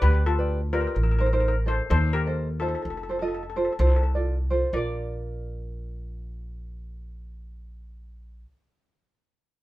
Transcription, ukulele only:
0.01 G4 B4 D5
0.38 G4 B4 D5
0.73 G4 B4 D5
1.20 D#4 A4 C5
1.33 D#4 A4 C5
1.66 D#4 A4 C5
1.90 D#4 A4 D5
2.26 D#4 A4 C5
2.61 D#4 A4 C5
3.09 F4 A4 C5
3.21 F4 A4 D#5
3.56 F4 A4 C5
3.79 F4 A4 C5
4.15 F4 A4 D5
4.50 F4 A4 C5
4.73 F4 A#4 D5

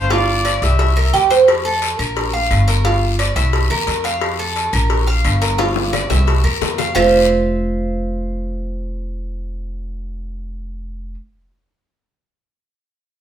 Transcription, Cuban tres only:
Already playing: F5
0.10 F4
0.45 D5
0.79 E5
0.97 A#4
1.13 G4
1.30 C5
1.65 A4
1.99 A#4
2.33 F5
2.68 A#4
2.85 F4
3.19 D5
3.36 E5
3.70 A#4
4.05 F5
4.39 A4
4.73 A#4
5.07 F5
5.42 A#4
5.58 F4
5.93 D5
6.10 E5
6.44 A#4
6.78 F5
6.95 F4 C5 E5

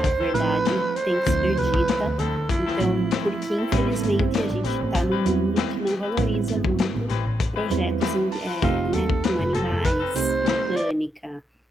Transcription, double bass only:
Already playing: D2
0.34 A1
1.26 D2
1.43 D2
1.57 C2
2.04 D2
2.18 D2
2.35 D2
2.80 A1
3.72 A1
3.88 A1
4.03 G1
4.50 A1
4.64 A1
4.81 A1
5.25 E2
6.18 A1
6.33 A1
6.48 G1
6.94 A1
7.09 A1
7.25 A1
7.70 E2
8.62 F1
8.79 F1
8.92 D#2
9.39 F1
9.53 F1
9.70 F1
10.15 C2

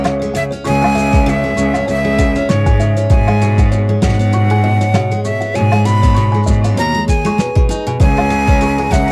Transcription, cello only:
Already playing: C#2
0.65 C#2
1.57 C#2
1.88 C#2
2.49 G#2
3.10 G#2
4.02 G#2
5.55 G#2
6.47 G#2
6.78 D#2
8.01 C#2
8.92 C#2

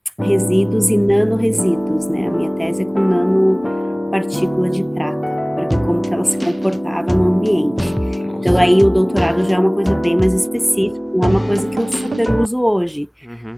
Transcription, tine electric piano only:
0.18 A2 G3 C4 D4 E4 B4
1.58 G3 B3 D4 E4 A4
2.26 G3 C4 D#4 F4 G4
2.34 A4
2.95 A#3 C4 D4 F4 A4
3.64 G3 C#4 D#4 F4 A#4
4.33 D3 A3 C4 E4 F4 B4
4.42 F#4
5.03 F#4 D5
5.23 A4 F#5
5.38 E5
5.57 F#4 D5
5.71 G3 C4 D4 E4 B4
7.09 G3 B3 D4 E4 A4
7.78 G3 C4 D#4 F4 G#4
7.86 A4
8.47 A#3 C4 D4 F4 G#4
8.55 A4
9.16 G3 C#4 D#4 F4 A#4
9.84 A3 C4 E4 F#4 B4
11.22 G3 B3 C4 D4 A4
12.26 D4 B4

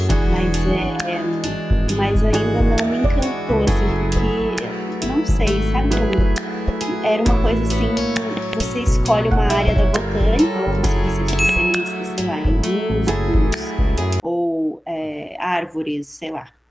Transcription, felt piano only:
Already playing: F#3 E4 G#4 A4
0.09 E3 D4 F#4 G#4
2.33 E3 D4 F#4 G#4
2.78 E5
3.04 D5
3.49 B4
3.67 F#3 E4 G#4 A4
5.91 F#3 E4 G#4 B4
7.25 A3 E4 F#4 C#5
9.31 F#5
9.50 E5
9.76 C#5
9.94 G3 F4 A4 A#4
10.83 F#3 E4 G#4 A4
13.07 F#3 E4 G#4 A4

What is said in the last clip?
mas é, mas ainda não me encantou, assim, porque não sei, sabe quando era uma coisa assim, você escolhe uma área da botânica ou você vai ser especialista, sei lá, em musgos ou é, árvores, sei lá,